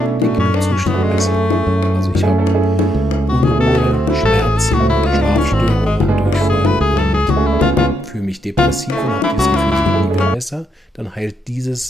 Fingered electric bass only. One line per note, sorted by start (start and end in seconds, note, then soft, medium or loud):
0.00 0.32 B2 medium
0.38 0.83 F#2 medium
0.86 1.61 F#2 medium
1.67 2.11 F#2 loud
2.15 2.89 F#2 medium
2.94 3.40 C#2 medium
3.43 4.18 D2 medium
4.23 4.68 A1 medium
4.71 5.46 C#2 medium
5.52 5.97 G#1 loud
6.00 6.75 F#1 medium
6.80 7.26 C#2 loud
7.28 7.59 C#2 medium
7.61 7.73 C#2 loud
7.77 7.89 C#2 medium
8.57 8.69 C#2 loud
9.38 9.83 C#2 loud
9.85 10.34 F#2 medium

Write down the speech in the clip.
der Gemütszustand besser. Also ich habe Unruhe, Schmerzen, Schlafstörungen, Durchfall und fühle mich depressiv und habe das Gefühl, es wird nie wieder besser, dann heilt dieses